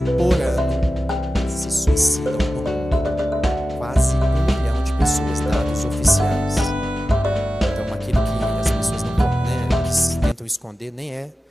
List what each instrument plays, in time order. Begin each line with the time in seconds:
Already playing: upright bass C2, nylon-string guitar C3 E4
0.05 kalimba B4, snare
0.18 snare
0.31 nylon-string guitar E3, kalimba C5, kick, snare
0.46 kalimba D5
0.57 nylon-string guitar C4, kalimba E5, snare
0.70 snare
0.83 kick, snare
0.96 snare
1.09 kalimba G5, snare
1.23 snare
1.35 nylon-string guitar G3 C4 E4, kick, snare
1.48 snare
1.61 snare
1.87 upright bass D2, nylon-string guitar D3 E4, kalimba A4, kick, snare
2.00 nylon-string guitar F#4
2.14 snare
2.26 kalimba C5, snare
2.39 nylon-string guitar A3, kick, snare
2.66 nylon-string guitar F#4, kalimba D5, snare
2.92 kalimba E5, kick, snare
3.05 kalimba D5, snare
3.17 kalimba D5, snare
3.32 kalimba E5
3.43 nylon-string guitar D4 F#4, kalimba F#5, kick, snare
3.57 snare
3.69 snare
3.95 upright bass C2, nylon-string guitar C3, harmonica G4, kalimba E5, kick, snare
4.09 snare
4.21 nylon-string guitar G3, harmonica G4, kalimba E5, snare
4.35 snare
4.48 nylon-string guitar B2, kick, snare
4.74 nylon-string guitar C3, snare
4.87 snare
5.00 upright bass D2, nylon-string guitar D3, harmonica A4, kalimba F#5, kick, snare
5.14 snare
5.26 nylon-string guitar F#4, snare
5.40 snare
5.46 harmonica E4, kalimba C5
5.52 harmonica F#4, kalimba D5, kick, snare
5.66 snare
5.78 nylon-string guitar D4, snare
5.91 snare
6.04 upright bass G1, nylon-string guitar G2, harmonica G4, kalimba E5, kick, snare
6.17 harmonica A4, kalimba F#5, snare
6.31 nylon-string guitar B3, snare
6.57 harmonica B4, kalimba G5, kick, snare
6.82 nylon-string guitar D3, snare
6.96 snare
7.08 upright bass G1, nylon-string guitar G2, harmonica G4, kalimba E5, kick, snare
7.23 harmonica F#4, kalimba D5
7.35 nylon-string guitar A3, snare
7.61 nylon-string guitar F#2, harmonica E4, kalimba C5, kick, snare
7.87 nylon-string guitar G2, snare
8.00 snare
8.12 upright bass A1, nylon-string guitar A2, harmonica G4, kalimba E5, kick, snare
8.26 snare
8.40 nylon-string guitar G3, harmonica G4, kalimba E5, snare
8.66 nylon-string guitar G2, kick, snare
8.92 nylon-string guitar F#2, snare
9.04 snare
9.18 upright bass E1, nylon-string guitar E2, harmonica B4, kalimba F#5, kick, snare
9.31 snare
9.44 nylon-string guitar G3, snare
9.57 snare
9.70 harmonica G4, kalimba E5, kick, snare
9.84 snare
9.96 nylon-string guitar E3, snare
10.10 snare
10.22 upright bass D2, nylon-string guitar D3, harmonica G4, kalimba D5, kick, snare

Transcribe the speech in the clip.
por ano se suicidam no mundo. Quase um milhão de pessoas, dados oficiais. Então, aquilo que as pessoas não, né, que tentam esconder nem é